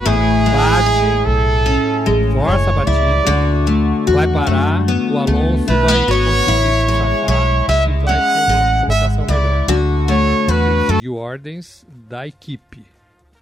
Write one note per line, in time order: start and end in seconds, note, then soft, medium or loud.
0.00 0.46 A3 medium
0.00 0.15 B3 medium
0.06 1.23 A1 loud
0.06 3.27 A2 medium
0.06 0.85 E4 medium
0.06 1.27 G#4 loud
0.46 1.27 G#3 medium
0.86 2.86 E4 medium
1.25 1.75 B1 loud
1.25 2.19 A4 loud
1.66 2.46 C#4 medium
2.06 2.39 A1 loud
2.06 3.35 G#3 medium
2.47 2.79 F#1 loud
2.47 2.88 C#5 medium
2.86 3.19 C#2 loud
2.86 3.27 E4 medium
2.86 3.67 D5 medium
3.26 3.91 D2 loud
3.26 6.47 D3 medium
3.26 4.06 F#4 medium
3.67 4.46 A3 medium
4.07 4.40 E2 medium
4.07 6.07 F#4 medium
4.47 4.96 F#2 medium
4.47 5.27 A3 medium
4.88 5.67 B3 medium
5.27 5.60 D2 loud
5.27 5.68 A3 medium
5.68 6.00 B1 loud
5.68 5.88 A3 medium
5.68 6.06 B4 medium
5.88 6.56 B3 medium
6.08 6.40 G#1 medium
6.08 6.48 F#4 medium
6.08 7.25 C#5 loud
6.48 7.12 A1 loud
6.48 7.27 E4 medium
6.88 7.68 G#3 medium
7.28 7.60 B1 loud
7.28 9.27 E4 medium
7.28 7.66 C#5 loud
7.68 8.16 C#2 medium
7.68 8.48 G#3 medium
7.68 7.85 E5 loud
8.08 8.88 C#4 medium
8.08 8.84 F#5 loud
8.48 8.80 A1 loud
8.48 9.77 G#3 medium
8.88 9.20 G#1 medium
8.88 9.06 E5 loud
9.28 9.60 C#2 medium
9.28 9.68 E4 medium
9.28 9.78 D5 loud
9.68 10.32 D2 loud
9.68 11.00 D3 medium
9.68 10.47 F#4 medium
10.08 10.88 A3 medium
10.08 10.51 C#5 loud
10.48 10.80 E2 medium
10.48 11.00 F#4 medium
10.48 10.92 B4 loud
10.89 11.00 F#2 medium
10.89 11.00 A3 medium
10.89 11.00 A4 loud